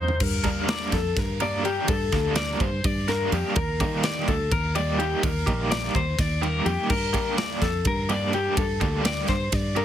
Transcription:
Already playing: F2 F3 A#3 D#4 C5
0.08 floor tom
0.20 G2 A#4, kick, crash
0.44 G3 A#3 D4 A#4, kick, ride
0.68 G3 A#3 D4 A#4 D5, snare, ride
0.92 F2 A4, kick, snare, ride
1.16 G2 A#4, kick, snare, ride
1.40 G3 A#3 D4 A#4 D5, ride
1.64 G3 A#3 D4 G4 A#4, ride
1.88 G2 A4, kick, ride
2.12 D2 G3 A#3 D4 A#4, kick, snare, ride
2.35 G3 A#3 D4 A#4 D5, snare, ride
2.60 G2 C5, kick, ride
2.84 G2 D5, kick, ride
3.08 G3 A#3 D4 A#4, snare, ride
3.32 F2 G3 A#3 D4 G4 A#4, ride
3.56 D#2 A#4, kick, ride
3.80 D#3 G3 A#3 D#4 G4, kick, ride
4.03 G3 A#3 D#4 G4 D5, snare, ride
4.28 D2 A4, kick, ride
4.52 D#2 A#4, kick, ride
4.75 G3 A#3 D#4 G4 D5, ride
4.99 G3 A#3 D#4 G4, ride
5.23 D#2 A#4, kick, ride
5.47 A#1 G3 A#3 D#4 G4, kick, ride
5.71 G3 A#3 D#4 G4 D5, snare, ride
5.95 D#2 C5, kick, ride
6.19 D#2 D5, kick, snare, ride
6.42 G3 A#3 D#4 G4 A#4, ride
6.66 F2 G3 A#3 D#4 G4, ride
6.90 G2 A#4, kick, crash
7.13 G3 A#3 D4 G4, kick, ride
7.38 G3 A#3 D4 G4 D5, snare, ride
7.61 F2 A4, kick, snare, ride
7.85 G2 A#4, kick, ride
8.09 G3 A#3 D4 G4 D5, ride
8.33 G3 A#3 D4 G4, ride
8.57 G2 A4, kick, ride
8.81 D2 G3 A#3 D4 G4, kick, ride
9.04 G3 A#3 D4 G4 D5, snare, ride
9.28 G2 C5, kick, snare, ride
9.52 G2 D5, kick, snare, ride
9.76 G3 A#3 D4 G4 A#4, ride

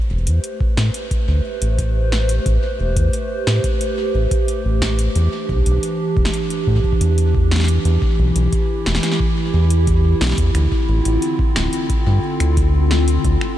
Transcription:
Already playing: A3 G4 B4 C5
0.10 E1
0.27 E2, closed hi-hat
0.44 closed hi-hat
0.61 kick
0.77 A2, snare
0.94 closed hi-hat
1.11 kick, closed hi-hat
1.28 D2
1.62 A1, closed hi-hat
1.78 kick, closed hi-hat
2.12 snare
2.29 closed hi-hat
2.46 A1, kick, closed hi-hat
2.80 E1
2.96 E2, kick, closed hi-hat
3.13 closed hi-hat
3.47 A2, snare
3.64 kick, closed hi-hat
3.81 closed hi-hat
4.14 A1
4.31 kick, closed hi-hat
4.48 closed hi-hat
4.65 A1
4.82 kick, snare
4.99 closed hi-hat
5.15 E2 E3 D4, closed hi-hat
5.49 B1, kick
5.66 B1, closed hi-hat
5.83 closed hi-hat
6.17 E1, kick
6.25 snare
6.34 closed hi-hat
6.50 closed hi-hat
6.67 A2, kick
6.76 kick
6.84 kick
6.92 kick
7.01 E2, closed hi-hat
7.18 closed hi-hat
7.35 kick
7.51 snare
7.56 snare
7.60 snare
7.64 snare
7.68 closed hi-hat
7.85 E2 E4, closed hi-hat
8.02 kick
8.19 B1
8.36 B1, closed hi-hat
8.53 kick, closed hi-hat
8.86 E1, snare
8.95 snare
9.03 snare, closed hi-hat
9.12 snare
9.20 kick
9.54 E2
9.70 closed hi-hat
9.87 kick, closed hi-hat
10.21 B1, snare
10.24 snare
10.27 snare
10.30 snare
10.32 snare
10.35 E2, kick, snare, closed hi-hat
10.55 D2 D3 C4 F4, finger snap, closed hi-hat
10.72 kick
10.89 A1
11.05 A1, closed hi-hat
11.22 closed hi-hat
11.39 kick
11.56 D1, finger snap, snare
11.73 closed hi-hat
11.90 kick, closed hi-hat
12.07 G2
12.40 D2, finger snap, closed hi-hat
12.57 kick, closed hi-hat
12.91 snare
13.08 closed hi-hat
13.25 D2 D4, kick, closed hi-hat
13.41 finger snap

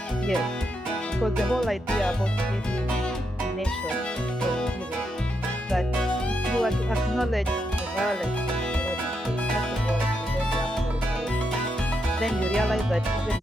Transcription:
Already playing: G#5
0.09 B1 B2 F#5
0.22 E5
0.34 E3 G#3 B3 E4 B4 C#5 G#5
0.48 B4
0.60 E2 G#4
0.74 F#4
0.85 E3 G#3 B3 E4 B4 G#5
1.00 E4
1.12 B1 B2
1.36 E3 G#3 B3 E4 B4 G#5
1.49 B3 E4
1.62 E2
1.87 F#1 E3 G#3 B3 E4 B4 G#5 B5
2.01 G#5
2.13 G#1 G#2 F#5
2.26 E5
2.37 A1 A2 B3 E4 B4 C#5 G#5
2.52 B4
2.64 B1 B2 G#4
2.78 F#4
2.88 F#3 B3 D4 D#4 F#4 D#5 B5
3.02 F#4
3.14 F#1 G#2
3.39 F#2 B3 F#4 D#5 B5
3.65 E2 B5
3.90 E3 G#3 B3 E4 B4 F#5 G#5
4.03 E5
4.16 B1 B2 C#5
4.29 F#5
4.40 E3 G#3 B3 E4 B4 C#5 G#5
4.54 B4
4.67 E2 G#4
4.80 C#5
4.92 E3 G#3 B3 E4 G#4 B4 G#5
5.05 F#4
5.17 B1 G#2 E4
5.30 G#4
5.43 A2 B3 E4 G#4 B4 G#5
5.69 B1 B2
5.93 F#3 B3 D#4 F#4 C#5 D#5 B5
6.07 F#5
6.19 F#1 F#2 G#5
6.44 F#3 B3 D#4 F#4 D#5 B5
6.58 D#4 F#4 F#5
6.70 B1 B2 C#5
6.83 B4
6.95 F#3 B3 D#4 F#4 D#5 B5
7.20 C#2 G#2
7.45 D#2 F#2 B3 F#4 C#5 D#5 B5
7.58 F#5
7.70 E2 A3 G#5
7.78 B3
7.84 E4 B5
7.97 E3 G#3 B3 E4 B4 G#5
8.11 E4
8.23 B1 B2 E4 F#5
8.35 E4 G#5
8.48 E3 G#3 B3 E4 B4 E5 G#5
8.62 B3
8.74 E2 E4
8.88 E4
8.98 E3 G#3 B3 E4 B4 G#5
9.13 B3
9.25 B1 B2 E4
9.38 E4 G#5
9.49 E3 G#3 B3 E4 B4 G#5 B5
9.63 E4 G#5
9.75 A1 A2 A3 B5
9.88 E4 G#5
10.00 E3 A3 C#4 E4 A4 C#5 A5 B5
10.13 E4 G#5
10.25 E1 E2 C#4 B5
10.38 A4 A5
10.51 E3 A3 C#4 E4 C#5 A5
10.65 A3
10.77 E1 E2 E4
10.90 E4
11.01 E3 G#3 B3 E4 B4 G#5
11.15 B3
11.27 B1 B2 E4 B5
11.41 E4 C#6
11.51 E3 G#3 B3 E4 B4 G#5 B5
11.64 B3 E4 C#6
11.78 E1 E2 B3 G#5
11.92 E4 B5
12.03 D#2 E3 G#3 B3 E4 B4 G#5
12.17 E4 B5
12.28 C#2 B2 E4 F#5
12.42 E4 E5
12.54 B1 E3 G#3 B3 E4 B4 G#5
12.68 B3
12.79 A1 A2 A3
12.94 C#4
13.03 F#1 E3 A3 C#4 E4 C#5 A5
13.17 C#4 E4
13.30 G#1 E2 A3 B5

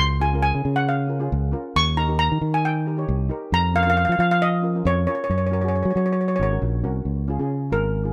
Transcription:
0.00 C#2
0.20 C#4 F4 G#4 G#5
0.33 C#4 F4 A#4
0.43 G#5
0.55 C#3
0.65 C#3
0.76 F#5
0.89 F5
1.08 C#4 F4 A#4
1.19 C#4 F4 G#4
1.32 C#2
1.52 C#4 F4 A#4
1.76 D#2 C#6
1.97 D#4 G4 A#4 A#5
2.08 D#4 G4 A#4
2.19 A#5
2.32 D#3
2.41 D#3
2.54 G#5
2.65 G5
2.86 D#4 G4 A#4
2.97 D#4 G4 C#5
3.09 C2
3.29 D#4 G4 A#4
3.52 F2 A#5
3.74 C#4 F4 A#4 F5
3.83 C#4 F4 F5
3.88 A#4 F5
3.97 F5
4.05 F3 F5
4.12 F5
4.19 F3 F5
4.31 F5
4.42 D#5
4.62 C#4 F4 A#4
4.75 C#4 F4 A#4
4.85 F2 C#5
5.07 C#4 F4 A#4 C#5
5.15 C#5
5.24 C#5
5.30 F#2 C#5
5.38 C#5
5.47 C#5
5.51 C#4 F#4 A#4 C#5
5.61 C#4 F#4 G#4 C#5
5.69 C#5
5.75 C#5
5.83 F#3 C#5
5.91 C#5
5.96 F#3 C#5
6.06 C#5
6.13 C#5
6.21 C#5
6.28 C#5
6.36 G#1 C#5
6.40 C#4 F#4 A#4 C#5
6.51 C#4 F#4 A#4
6.62 A#1
6.83 C2 C#4 F#4 A#4
7.05 C#2
7.28 C#4 F4 G#4
7.39 C#3 C#4 F4 G#4
7.70 G#1 C#4 F4 G#4 A#4
8.03 C#4 F4 G#4

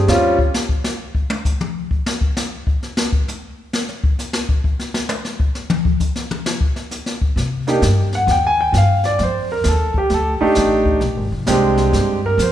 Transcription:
0.07 D#2 G3 C4 C#4 F4, snare
0.39 kick
0.54 snare, hi-hat pedal
0.69 kick
0.84 snare
1.15 kick
1.30 high tom
1.45 kick, hi-hat pedal
1.61 mid tom
1.91 kick
2.06 snare
2.21 kick
2.37 snare, hi-hat pedal
2.67 kick
2.83 snare
2.97 snare
3.13 kick
3.28 hi-hat pedal, high tom
3.73 snare
3.89 snare
4.04 kick
4.19 snare, hi-hat pedal
4.33 snare
4.49 kick
4.64 kick
4.79 snare
4.94 snare
5.09 hi-hat pedal, high tom
5.25 snare
5.40 kick
5.55 snare
5.70 mid tom
5.85 kick
6.00 kick, hi-hat pedal
6.16 snare
6.31 mid tom
6.46 snare
6.61 kick
6.76 snare
6.91 snare, hi-hat pedal
7.06 snare
7.22 kick
7.36 C3, brush sweep, snare
7.67 A#3 D4 D#4 G4, snare
7.82 G2, snare, hi-hat pedal
8.13 F#5, snare
8.27 D#2, brush sweep, snare
8.31 G5
8.47 G#5
8.61 G5
8.72 G2, snare, hi-hat pedal
8.78 F5
9.04 D5, snare
9.19 F2, brush sweep, snare
9.23 C5
9.52 A#4
9.64 D#2, snare, hi-hat pedal
9.69 A4
9.94 G4, muted upright bass stroke, kick
10.10 D2, brush sweep, snare
10.14 A4
10.40 A3 D4 D#4 G4, muted upright bass stroke
10.55 A1, snare, hi-hat pedal
10.86 kick
11.01 A#1, brush sweep, snare
11.16 G#1
11.32 F1
11.47 C2 G#3 C4 D4 G4, snare, hi-hat pedal
11.77 snare
11.92 G2, brush sweep, snare
12.26 A#4
12.38 F2, snare, hi-hat pedal
12.42 C5

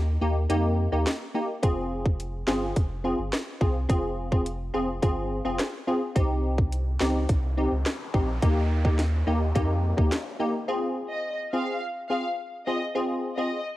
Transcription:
Already playing: D#2
0.21 D#2 A#3 D#4 G4
0.49 F2 A#3 D#4 G4, closed hi-hat
0.92 D#2 A#3 D#4 G4
1.07 snare, closed hi-hat
1.34 A#3 D#4 G4
1.63 F1 C4 F4 G#4, kick, closed hi-hat
2.06 kick
2.20 closed hi-hat
2.47 G1 C4 F4 G#4, snare
2.76 F1, kick, closed hi-hat
3.04 C4 F4 G#4
3.19 G1
3.33 cross-stick, snare, closed hi-hat
3.61 C2 C4 F4 G#4, kick
3.89 F1 C4 F4 G#4, kick, closed hi-hat
4.32 C4 F4 G#4, kick
4.46 closed hi-hat
4.74 F1 C4 F4 G#4
5.02 G1 C4 F4 G#4, kick, closed hi-hat
5.45 F1 C4 F4 G#4
5.59 cross-stick, snare, closed hi-hat
5.87 C4 F4 G#4
6.16 C2 C4 D#4 G4, kick, closed hi-hat, noise sweep
6.58 kick
6.73 closed hi-hat
7.01 C#2 C4 D#4 G4, snare
7.29 C2, kick, closed hi-hat
7.57 C4 D#4 G4
7.72 C#2
7.86 cross-stick, snare, closed hi-hat
8.14 A#1 C4 D#4 G4, kick
8.42 D#2 A#3 D#4 G4, kick, closed hi-hat
8.85 A#3 D#4 G4, kick
8.99 snare, closed hi-hat
9.27 D#2 A#3 D#4 G4
9.55 F2 A#3 D#4 G4, kick, closed hi-hat
9.97 D#2 A#3 D#4 G4, kick
10.12 snare, closed hi-hat
10.40 A#3 D#4 G4
10.68 C4 F4 G#4
11.11 D#5
11.53 C4 F4 G#4 F5
12.10 C4 F4 G#4 F5
12.67 C4 F4 G#4 D#5
12.95 C4 F4 G#4
13.37 C4 F4 G#4 D#5

